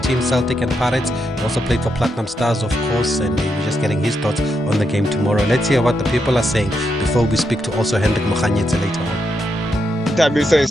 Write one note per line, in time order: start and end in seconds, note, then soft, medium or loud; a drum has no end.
0.03 0.67 E1 medium
0.03 0.35 E2 medium
0.03 0.71 E2 medium
0.03 0.71 B2 medium
0.03 0.35 B2 medium
0.03 0.69 E3 medium
0.03 0.36 E3 loud
0.03 0.70 G#3 medium
0.03 0.71 B3 medium
0.03 0.71 E4 medium
0.03 kick loud
0.03 closed hi-hat medium
0.37 0.68 E2 medium
0.37 0.68 B2 medium
0.37 closed hi-hat medium
0.70 1.34 G#1 medium
0.70 1.02 E2 medium
0.70 1.02 B2 loud
0.70 1.04 E3 medium
0.70 1.03 E3 loud
0.70 1.04 G#3 medium
0.70 1.04 B3 medium
0.70 1.03 E4 medium
0.70 kick medium
0.70 snare loud
0.70 closed hi-hat medium
1.04 1.34 E2 medium
1.04 1.34 B2 medium
1.04 1.71 E3 medium
1.04 1.71 G#3 medium
1.04 1.71 B3 medium
1.04 1.70 E4 medium
1.04 closed hi-hat medium
1.37 1.68 B1 medium
1.37 1.69 E2 medium
1.37 1.69 B2 medium
1.37 1.69 E3 medium
1.37 closed hi-hat medium
1.70 2.01 E1 medium
1.70 2.01 E2 medium
1.70 2.01 B2 medium
1.70 2.38 E3 soft
1.70 2.38 G#3 soft
1.70 2.37 B3 medium
1.70 2.37 E4 medium
1.70 kick medium
1.70 closed hi-hat medium
2.04 2.34 E2 medium
2.04 2.34 B2 medium
2.04 snare loud
2.04 closed hi-hat medium
2.37 2.67 E2 medium
2.37 2.67 B2 medium
2.37 2.71 E3 soft
2.37 2.72 G#3 soft
2.37 2.71 B3 medium
2.37 2.71 E4 medium
2.37 closed hi-hat medium
2.70 3.34 D2 medium
2.70 3.02 D3 medium
2.70 3.36 D3 medium
2.70 3.02 A3 loud
2.70 3.38 A3 loud
2.70 3.03 D4 medium
2.70 3.38 D4 medium
2.70 3.38 F#4 loud
2.70 kick loud
2.70 closed hi-hat medium
3.04 3.34 D3 medium
3.04 3.34 A3 medium
3.04 closed hi-hat medium
3.37 3.69 D3 medium
3.37 3.71 D3 medium
3.37 4.34 D3 medium
3.37 3.69 A3 medium
3.37 3.71 A3 medium
3.37 3.69 D4 medium
3.37 3.71 D4 medium
3.37 3.70 F#4 medium
3.37 kick medium
3.37 snare loud
3.37 closed hi-hat medium
3.70 4.01 D3 medium
3.70 4.01 A3 medium
3.70 4.38 A3 soft
3.70 4.37 D4 medium
3.70 4.36 F#4 medium
3.70 closed hi-hat medium
4.03 4.35 D3 medium
4.03 4.36 A3 medium
4.03 4.36 D4 medium
4.03 closed hi-hat loud
4.37 4.68 D3 medium
4.37 5.34 D3 medium
4.37 4.68 A3 medium
4.37 5.06 A3 soft
4.37 5.05 D4 medium
4.37 5.04 F#4 medium
4.37 kick medium
4.37 closed hi-hat medium
4.71 5.01 D3 medium
4.71 5.02 A3 medium
4.71 snare loud
4.71 closed hi-hat medium
5.04 5.35 D3 medium
5.04 5.35 A3 medium
5.04 5.38 A3 soft
5.04 5.39 D4 medium
5.04 5.38 F#4 medium
5.04 closed hi-hat medium
5.37 6.02 A1 medium
5.37 5.69 A2 medium
5.37 6.05 A2 medium
5.37 5.70 E3 medium
5.37 6.04 E3 loud
5.37 5.70 A3 loud
5.37 6.05 A3 medium
5.37 6.70 C#4 medium
5.37 6.06 C#4 loud
5.37 6.71 E4 medium
5.37 6.06 E4 medium
5.37 8.03 A4 soft
5.37 6.70 E5 medium
5.37 kick loud
5.37 closed hi-hat medium
5.72 6.02 A2 medium
5.72 6.02 E3 medium
5.72 closed hi-hat medium
6.05 6.68 C#2 medium
6.05 6.37 A2 medium
6.05 6.39 E3 medium
6.05 6.37 E3 medium
6.05 6.39 A3 medium
6.05 6.37 A3 loud
6.05 6.38 C#4 medium
6.05 6.37 E4 medium
6.05 kick medium
6.05 snare loud
6.05 closed hi-hat medium
6.38 6.69 A2 medium
6.38 6.69 E3 medium
6.38 6.71 A3 medium
6.38 6.72 C#4 medium
6.38 6.72 E4 medium
6.38 closed hi-hat medium
6.71 7.03 D2 loud
6.71 7.03 D3 medium
6.71 7.05 D3 medium
6.71 7.03 A3 loud
6.71 7.06 A3 medium
6.71 7.04 D4 medium
6.71 7.06 D4 medium
6.71 8.05 D4 medium
6.71 8.05 F#4 medium
6.71 7.05 F#4 medium
6.71 8.05 F#5 medium
6.71 closed hi-hat medium
7.04 7.36 D2 medium
7.04 7.35 D3 medium
7.04 7.35 A3 medium
7.04 7.71 D4 medium
7.04 7.70 F#4 medium
7.04 kick medium
7.04 closed hi-hat medium
7.08 7.73 A3 medium
7.38 7.68 D3 medium
7.38 7.69 A3 medium
7.38 snare loud
7.38 closed hi-hat medium
7.71 8.02 D3 medium
7.71 8.02 A3 medium
7.71 8.05 A3 soft
7.71 8.05 D4 soft
7.71 8.05 F#4 medium
7.71 closed hi-hat medium
7.90 snare soft
8.04 8.71 E2 medium
8.04 8.37 E2 medium
8.04 8.68 E2 medium
8.04 8.72 B2 medium
8.04 8.37 B2 medium
8.04 8.71 E3 medium
8.04 8.37 E3 medium
8.04 8.71 G#3 loud
8.04 8.72 B3 loud
8.04 10.66 E4 medium
8.04 8.72 E4 medium
8.04 9.04 G#4 medium
8.04 9.04 B4 medium
8.04 9.04 G#5 medium
8.04 kick loud
8.04 closed hi-hat medium
8.39 8.69 E2 medium
8.39 8.69 B2 medium
8.39 closed hi-hat medium
8.57 snare soft
8.72 9.03 E2 medium
8.72 9.04 B2 medium
8.72 9.06 E3 medium
8.72 9.03 E3 medium
8.72 9.04 E3 loud
8.72 9.06 G#3 medium
8.72 9.06 B3 medium
8.72 9.04 E4 medium
8.72 kick medium
8.72 snare medium
8.72 closed hi-hat medium
9.05 9.68 A1 medium
9.05 9.37 A2 medium
9.05 9.37 E3 loud
9.05 9.37 A3 loud
9.05 9.73 A3 medium
9.05 9.73 C#4 medium
9.05 9.71 E4 medium
9.05 10.66 A4 medium
9.05 10.66 C#5 soft
9.05 10.66 A5 medium
9.05 closed hi-hat medium
9.38 9.70 A2 medium
9.38 9.70 E3 medium
9.38 9.71 A3 medium
9.38 closed hi-hat medium
9.72 10.02 A2 medium
9.72 10.35 A2 medium
9.72 10.02 E3 medium
9.72 10.40 A3 medium
9.72 10.40 C#4 medium
9.72 10.38 E4 medium
9.72 kick medium
9.72 closed hi-hat medium
10.06 10.36 A2 medium
10.06 10.36 E3 medium
10.06 snare loud
10.06 closed hi-hat medium
10.40 10.54 F#1 medium
10.40 10.66 A2 medium
10.40 10.66 E3 medium
10.40 10.66 A3 soft
10.40 10.66 C#4 medium
10.40 10.66 E4 medium
10.40 closed hi-hat medium
10.56 10.66 E1 medium
10.56 snare soft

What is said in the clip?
teams, Celtic and Pirates. Also played for Platinum Stars, of course, and uh, we're just getting his thoughts on the game tomorrow. Let's hear what the people are saying before we speak to also Hendrik Mokhanyetse later on. Thabiso is